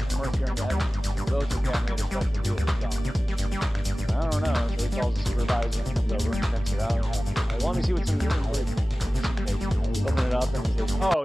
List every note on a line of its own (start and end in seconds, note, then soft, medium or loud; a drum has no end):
0.00 11.14 A#3 medium
0.00 11.14 G4 medium
0.00 6.89 D5 medium
0.00 snare soft
0.10 0.19 G1 loud
0.10 0.18 G1 medium
0.10 closed hi-hat medium
0.10 open hi-hat medium
0.10 shaker medium
0.23 0.39 G1 medium
0.23 0.29 C3 medium
0.23 shaker soft
0.34 0.38 G1 loud
0.34 kick loud
0.34 closed hi-hat medium
0.34 shaker soft
0.47 0.53 G3 medium
0.47 closed hi-hat medium
0.57 0.66 G2 medium
0.57 0.64 G2 medium
0.57 closed hi-hat medium
0.57 open hi-hat loud
0.57 shaker medium
0.70 0.86 D2 loud
0.70 0.79 G3 medium
0.70 finger snap medium
0.70 closed hi-hat soft
0.70 shaker medium
0.80 0.85 G2 medium
0.80 kick loud
0.80 snare loud
0.80 clap loud
0.80 closed hi-hat medium
0.80 open hi-hat medium
0.80 shaker soft
0.94 0.99 G2 medium
0.94 closed hi-hat medium
1.04 1.21 G1 medium
1.04 1.11 G2 medium
1.04 snare soft
1.04 closed hi-hat medium
1.04 open hi-hat medium
1.04 shaker medium
1.17 1.23 G2 medium
1.17 closed hi-hat soft
1.17 shaker soft
1.27 1.32 G2 medium
1.27 kick loud
1.27 closed hi-hat medium
1.27 shaker soft
1.40 1.44 A#2 medium
1.40 snare soft
1.40 closed hi-hat soft
1.50 1.68 G1 loud
1.50 1.58 G1 medium
1.50 kick medium
1.50 clap soft
1.50 closed hi-hat medium
1.50 open hi-hat loud
1.50 shaker loud
1.64 1.70 C3 medium
1.64 snare soft
1.64 shaker medium
1.74 1.79 G1 loud
1.74 kick loud
1.74 snare loud
1.74 clap loud
1.74 closed hi-hat medium
1.74 shaker soft
1.88 1.93 G3 medium
1.88 finger snap medium
1.88 closed hi-hat soft
1.98 2.07 G1 loud
1.98 2.05 G2 medium
1.98 snare soft
1.98 closed hi-hat medium
1.98 open hi-hat medium
1.98 shaker loud
2.11 2.26 G1 medium
2.11 2.19 G3 medium
2.11 closed hi-hat soft
2.11 shaker medium
2.21 2.26 G2 medium
2.21 kick loud
2.21 closed hi-hat medium
2.21 shaker soft
2.34 2.40 G2 medium
2.34 closed hi-hat medium
2.45 2.54 G2 medium
2.45 2.52 G2 medium
2.45 closed hi-hat medium
2.45 open hi-hat loud
2.45 shaker medium
2.58 2.73 D2 loud
2.58 2.64 G2 medium
2.58 finger snap medium
2.58 shaker medium
2.68 2.72 G2 medium
2.68 kick loud
2.68 snare loud
2.68 clap loud
2.68 closed hi-hat medium
2.68 shaker soft
2.81 2.85 A#2 medium
2.81 closed hi-hat soft
2.91 3.08 G1 medium
2.91 2.99 G1 medium
2.91 closed hi-hat medium
2.91 open hi-hat loud
2.91 shaker medium
3.05 3.10 C3 medium
3.05 closed hi-hat soft
3.05 shaker soft
3.15 3.19 G1 loud
3.15 kick loud
3.15 closed hi-hat medium
3.15 shaker soft
3.28 3.34 G3 medium
3.28 snare soft
3.28 closed hi-hat medium
3.38 3.55 G1 loud
3.38 3.46 G2 medium
3.38 closed hi-hat medium
3.38 open hi-hat loud
3.38 shaker medium
3.52 3.60 G3 medium
3.52 closed hi-hat soft
3.52 shaker medium
3.61 3.66 G2 medium
3.61 kick loud
3.61 snare loud
3.61 clap loud
3.61 closed hi-hat medium
3.61 shaker soft
3.75 3.81 G2 medium
3.75 finger snap medium
3.75 snare soft
3.75 closed hi-hat soft
3.85 3.94 G1 loud
3.85 3.93 G2 medium
3.85 closed hi-hat medium
3.85 open hi-hat medium
3.85 shaker loud
3.98 4.14 G1 medium
3.98 4.04 G2 medium
3.98 shaker medium
4.08 4.13 G2 medium
4.08 kick loud
4.08 closed hi-hat medium
4.08 shaker soft
4.22 4.25 A#2 medium
4.22 closed hi-hat medium
4.32 4.39 G1 medium
4.32 4.41 G2 medium
4.32 closed hi-hat medium
4.32 open hi-hat loud
4.32 shaker medium
4.45 4.60 D2 loud
4.45 4.51 C3 medium
4.45 finger snap medium
4.45 closed hi-hat soft
4.45 shaker medium
4.55 4.60 G1 loud
4.55 kick loud
4.55 snare loud
4.55 clap loud
4.55 closed hi-hat medium
4.55 open hi-hat medium
4.55 shaker soft
4.69 4.74 G3 medium
4.69 closed hi-hat soft
4.79 4.96 G1 medium
4.79 4.86 G2 medium
4.79 snare soft
4.79 closed hi-hat medium
4.79 open hi-hat loud
4.79 shaker loud
4.92 5.01 G3 medium
4.92 closed hi-hat soft
4.92 shaker medium
5.02 5.07 G2 medium
5.02 kick loud
5.02 closed hi-hat medium
5.02 shaker soft
5.16 5.21 G2 medium
5.16 snare soft
5.16 closed hi-hat soft
5.26 5.43 G1 medium
5.26 5.33 G2 medium
5.26 kick medium
5.26 clap soft
5.26 closed hi-hat medium
5.26 open hi-hat loud
5.26 shaker medium
5.38 5.45 G2 medium
5.38 snare soft
5.38 shaker soft
5.49 5.54 G2 medium
5.49 kick loud
5.49 snare loud
5.49 clap loud
5.49 closed hi-hat medium
5.49 shaker soft
5.62 5.66 A#2 medium
5.62 finger snap medium
5.62 closed hi-hat soft
5.72 5.80 G1 medium
5.72 5.82 G1 loud
5.72 snare soft
5.72 closed hi-hat medium
5.72 open hi-hat medium
5.72 shaker medium
5.86 6.01 G1 medium
5.86 5.92 C3 medium
5.86 closed hi-hat soft
5.86 shaker medium
5.96 6.01 G1 loud
5.96 kick loud
5.96 closed hi-hat medium
5.96 shaker soft
6.09 6.15 G3 medium
6.09 closed hi-hat soft
6.19 6.29 D2 medium
6.19 6.27 G2 medium
6.19 closed hi-hat medium
6.19 open hi-hat loud
6.19 shaker loud
6.33 6.48 G1 medium
6.33 6.41 G3 medium
6.33 finger snap medium
6.33 shaker medium
6.43 6.47 G2 medium
6.43 kick loud
6.43 snare loud
6.43 clap loud
6.43 closed hi-hat medium
6.43 shaker soft
6.56 6.62 G2 medium
6.56 closed hi-hat soft
6.66 6.83 G1 loud
6.66 6.74 G2 medium
6.66 closed hi-hat medium
6.66 open hi-hat loud
6.66 shaker medium
6.79 6.85 G2 medium
6.79 closed hi-hat soft
6.79 shaker medium
6.90 7.04 G2 medium
6.90 11.14 A4 medium
6.90 kick loud
6.90 closed hi-hat medium
6.90 shaker soft
7.03 7.15 A#2 medium
7.03 snare soft
7.03 closed hi-hat soft
7.13 7.30 G1 medium
7.13 7.21 G2 medium
7.13 closed hi-hat medium
7.13 open hi-hat loud
7.13 shaker medium
7.26 7.32 G2 medium
7.26 closed hi-hat soft
7.26 shaker medium
7.37 7.41 G2 medium
7.37 kick loud
7.37 snare loud
7.37 clap loud
7.37 closed hi-hat loud
7.37 closed hi-hat medium
7.37 shaker soft
7.50 7.53 A#2 medium
7.50 finger snap medium
7.50 snare soft
7.50 closed hi-hat soft
7.60 7.69 G1 loud
7.60 7.67 G1 medium
7.60 closed hi-hat medium
7.60 open hi-hat medium
7.60 shaker medium
7.73 7.89 G1 medium
7.73 7.79 C3 medium
7.73 shaker soft
7.83 7.88 G1 loud
7.83 kick loud
7.83 closed hi-hat medium
7.83 shaker soft
7.97 8.02 G3 medium
7.97 closed hi-hat soft
8.07 8.14 G2 medium
8.07 8.16 G2 medium
8.07 closed hi-hat medium
8.07 open hi-hat loud
8.07 shaker medium
8.20 8.35 D2 loud
8.20 8.29 G3 medium
8.20 finger snap medium
8.20 closed hi-hat soft
8.20 shaker medium
8.30 8.45 G2 medium
8.30 kick loud
8.30 snare loud
8.30 clap loud
8.30 closed hi-hat medium
8.30 open hi-hat medium
8.30 shaker soft
8.44 8.56 A#2 medium
8.44 closed hi-hat soft
8.54 8.71 G1 medium
8.54 8.61 G2 medium
8.54 snare soft
8.54 closed hi-hat medium
8.54 open hi-hat medium
8.54 shaker loud
8.67 8.73 G2 medium
8.67 closed hi-hat soft
8.67 shaker soft
8.77 8.82 G2 medium
8.77 kick loud
8.77 closed hi-hat medium
8.77 shaker soft
8.91 8.94 A#2 medium
8.91 snare soft
8.91 closed hi-hat medium
9.01 9.18 G1 medium
9.01 9.08 G1 medium
9.01 kick medium
9.01 clap soft
9.01 closed hi-hat medium
9.01 open hi-hat loud
9.01 shaker medium
9.14 9.20 C3 medium
9.14 snare soft
9.14 shaker medium
9.24 9.29 G1 loud
9.24 kick loud
9.24 snare loud
9.24 clap loud
9.24 closed hi-hat medium
9.37 9.43 G3 medium
9.37 finger snap medium
9.37 closed hi-hat medium
9.47 9.57 G1 loud
9.47 9.55 G2 medium
9.47 snare soft
9.47 closed hi-hat medium
9.47 open hi-hat medium
9.47 shaker medium
9.61 9.76 G1 medium
9.61 9.69 G3 medium
9.61 closed hi-hat soft
9.61 shaker soft
9.71 9.86 G2 medium
9.71 kick loud
9.71 closed hi-hat medium
9.71 shaker soft
9.84 9.96 A#2 medium
9.84 closed hi-hat medium
9.95 10.04 G2 medium
9.95 10.02 G2 medium
9.95 closed hi-hat medium
9.95 open hi-hat loud
9.95 shaker medium
10.08 10.23 D2 loud
10.08 10.13 G2 medium
10.08 finger snap medium
10.08 shaker soft
10.18 10.22 G2 medium
10.18 kick loud
10.18 snare loud
10.18 clap loud
10.18 closed hi-hat medium
10.18 shaker soft
10.31 10.35 A#2 medium
10.31 closed hi-hat medium
10.41 10.59 G1 medium
10.41 10.49 G1 medium
10.41 closed hi-hat medium
10.41 open hi-hat medium
10.41 shaker medium
10.55 10.60 C3 medium
10.55 closed hi-hat soft
10.55 shaker soft
10.65 10.69 G1 loud
10.65 kick loud
10.65 closed hi-hat medium
10.65 shaker soft
10.78 10.84 G3 medium
10.78 snare soft
10.78 closed hi-hat medium
10.88 11.05 G1 loud
10.88 10.96 G2 medium
10.88 closed hi-hat medium
10.88 open hi-hat loud
10.88 shaker medium
11.02 11.10 G3 medium
11.02 closed hi-hat soft
11.02 shaker medium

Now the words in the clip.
from earth here into heaven." He says, "Oh, it's okay. I made a special deal with God." He says, I don't know. So he calls the supervisor and comes over and checks it out. I'm like, well, let me see what's in the, in the briefcase or in the suitcase. And open it up, and he says, "Oh,